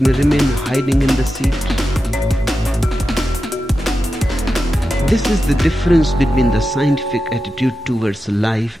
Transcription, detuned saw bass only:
\new Staff \with { instrumentName = "Detuned saw bass" } { \clef bass \time 4/4 \key fis \minor \tempo 4 = 173 fis,,4. r4 gis,,4 r8 | fis,,4. r2 r8 | e,,4. r4 fis,,4 r8 | e,,4. r8 fis,,2 |
fis,,2. r4 | r1 | }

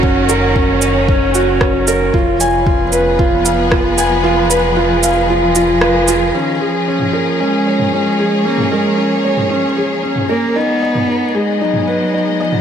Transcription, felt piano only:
\new Staff \with { instrumentName = "Felt piano" } { \time 4/4 \key bes \phrygian \tempo 4 = 114 des'8 bes'8 des'8 des''8 des'8 ges'8 des'8 bes'8 | f'8 aes''8 f'8 ces''8 f'8 f''8 f'8 aes''8 | f'8 ces''8 f'8 f''8 f'8 f'8 ces''8 f'8 | des'8 aes'8 des'8 bes'8 des'8 des''8 des'8 aes'8 |
des'8 bes'8 des'8 des''8 des'8 aes'8 des'8 bes'8 | ees'8 ees''8 ees'8 aes'8 ees'8 ces''8 ees'8 ees''8 | }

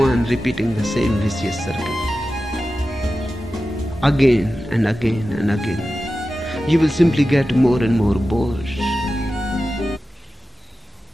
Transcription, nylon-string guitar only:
\new Staff \with { instrumentName = "Nylon-string guitar" } { \time 4/4 \key bes \minor \tempo 4 = 120 << { <ees aes des'>4 r8 <ees aes des'>8 <ees aes des'>4. <bes ees' ges'>8~ | <bes ees' ges'>4 <bes ees' ges'>4 <a ees' ges'>4 <a ees' ges'>8 r8 | <ees aes des'>4. r8 <ees aes des'>8 <ees aes des'>4 <bes des' ges'>8~ | <bes des' ges'>4 <bes des' ges'>4 <ges a c'>4 <ges a c'>4 |
<f aes c'>4. <f aes c'>8 <f aes c'>4 <f aes c'>8 <aes d' g'>8 | } \\ { bes,2 f,2 | c2 f2 | bes,2 f,2 | ees2 aes,2 |
des2 aes,2 | } >> }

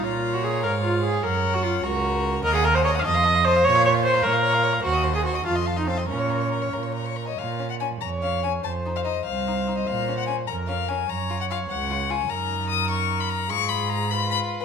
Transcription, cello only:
\new Staff \with { instrumentName = "Cello" } { \clef bass \time 6/8 \key bes \minor \tempo 4. = 99 bes,4. aes,4. | ges,4. des,4. | ees,4. f,4. | bes,4. bes,4. |
ees,4. f,4. | bes,4. bes,4. | bes,4. f,4. | f,4. c,4. |
bes,4. f,4. | ges,4. des,4. | \key ees \minor ges,2. | aes,2. | }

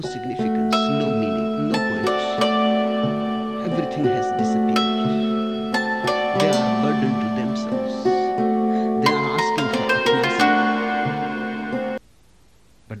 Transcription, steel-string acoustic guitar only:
\new Staff \with { instrumentName = "Steel-string acoustic guitar" } { \time 12/8 \key d \dorian \tempo 4. = 60 << { fis'8 a2 c'8 fis'8 a2 c'8 | fis'8 a2 c'8 fis'8 g16 a4.~ a16 c'8 | fis'8 a2 c'8 fis'8 a2 c'8 | } \\ { d,4 r8 d4 r8 d,4 r8 d4 r8 | d,4 r8 d4 r8 d,4 r8 d4 r8 | d,4 r8 d4 r8 d,4 r8 d4 r8 | } >> }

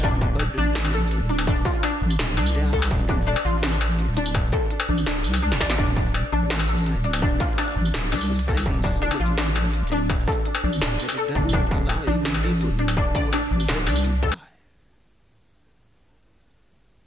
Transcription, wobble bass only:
\new Staff \with { instrumentName = "Wobble bass" } { \clef bass \time 4/4 \key d \minor \tempo 4 = 167 d,,4~ d,,16 r16 a,,4.~ a,,16 d,,8.~ | d,,8 r4 a,,8 d,,8 c,4. | d,,4~ d,,16 r16 a,,4.~ a,,16 d,,8.~ | d,,8 r4 a,,8 d,,8 c,8. d,,16 a,,8 |
d,,4~ d,,16 r16 a,,4.~ a,,16 d,,8.~ | d,,8 r4 a,,8 d,,8 c,4. | d,,4~ d,,16 r16 a,,4.~ a,,16 d,,8.~ | d,,8 r4 a,,8 d,,8 r4 f,,8 |
d,,4~ d,,16 r16 a,,4.~ a,,16 d,,8.~ | d,,8 r4 a,,8 d,,8 c,4. | }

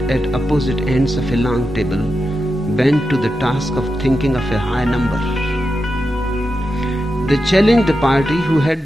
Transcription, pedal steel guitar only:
\new Staff \with { instrumentName = "Pedal steel guitar" } { \time 3/4 \key gis \minor \tempo 4 = 62 fis'2~ fis'8 r8 | b'4. gis'8 ais'8 b'8 | b'4. gis'8 ais'8 b'8 | }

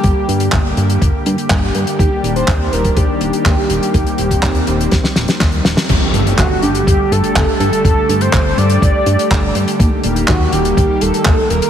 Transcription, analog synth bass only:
\new Staff \with { instrumentName = "Analog synth bass" } { \clef bass \time 4/4 \key ees \lydian \tempo 4 = 123 g,,8 g,8 g,,8 g,8 g,,8 g,8 g,,8 g,8 | ees,8 ees,,8 ees,8 ees,,8 ees,8 ees,,8 ees,8 ees,,8 | ees,8 ees,,8 ees,8 ees,,8 ees,8 ees,,8 ees,8 ees,,8 | \key g \minor g,,8 g,8 g,,8 g,8 g,,8 g,8 g,,8 g,8 |
g,,8 g,8 g,,8 g,8 g,,8 g,8 g,,8 g,8 | ees,8 ees,,8 ees,8 ees,,8 ees,8 ees,,8 ees,8 ees,,8 | }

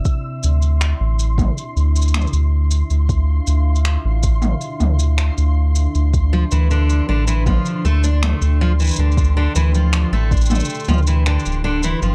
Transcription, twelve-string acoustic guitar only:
\new Staff \with { instrumentName = "Twelve-string acoustic guitar" } { \clef bass \time 4/4 \key d \minor \tempo 4 = 79 r1 | r1 | r16 f16 e16 d8 d16 e16 f8 a16 d'16 a8 f16 e16 d16~ | d16 d16 e16 f8 a16 d'16 a8 f16 e16 d8 d16 e16 f16 | }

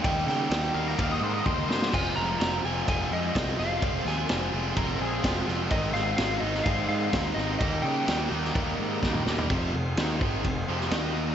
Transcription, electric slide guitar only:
\new Staff \with { instrumentName = "Electric slide guitar" } { \time 4/4 \key f \minor \tempo 4 = 127 g''8 g''4 r2 r8 | aes''8 bes''8 bes''8 aes''8 aes''8 ees''4 f''8~ | f''8 aes''4. r2 | ees''8 f''8 f''8 ees''8 f''8 f''4 ees''8 |
ees''8 g''4 r2 r8 | r1 | }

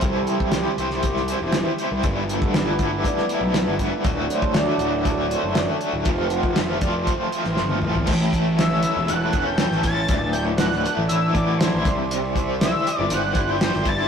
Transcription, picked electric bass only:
\new Staff \with { instrumentName = "Picked electric bass" } { \clef bass \time 4/4 \key c \lydian \tempo 4 = 119 c,8 r8 c,16 r16 c,4~ c,16 e,,8 r8 c,16 | g,,4 g,,8 g,,8 r8. b,,8 g,,8 r16 | d,,8 r8 d,16 r16 d,,4~ d,,16 fis,,8 r8 d,,16 | f,,4 f,,8 f,,8 r8. a,,16 g,,8 a,,8 |
a,,4.~ a,,16 e,,16 e,,8 e,,8. a,,8. | d,,4.~ d,,16 a,,16 a,,8 a,,8. a,,16 c,8~ | c,4. r16 g,,16 g,,8 g,,8. g,,8. | }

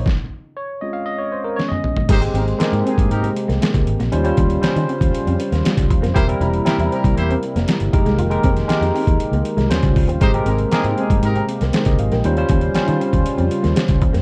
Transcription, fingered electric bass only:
\new Staff \with { instrumentName = "Fingered electric bass" } { \clef bass \time 4/4 \key aes \major \tempo 4 = 118 r1 | aes,,8 aes,,8 r16 aes,16 r16 g,16 aes,8 r16 c,16 r16 des,16 aes,,16 bes,,16 | ees,8 ees,8 r16 ees16 r16 ees,16 r16 f,16 r16 ees,16 r16 des,16 ees,16 f,16 | e,,8 e,,8 r16 e,16 r16 c,16 e,8 r16 f,,16 r16 g,,16 f,,16 c,16 |
f,,8 f,,8 r16 f,16 r16 ees,16 r16 des,16 r16 c,16 ees,16 des,16 des,16 ees,16 | aes,,8 aes,,8 r16 aes,16 r16 g,16 aes,8 r16 c,16 r16 des,16 aes,,16 bes,,16 | ees,8 ees,8 r16 ees16 r16 ees,16 r16 f,16 r16 ees,16 r16 des,16 ees,16 f,16 | }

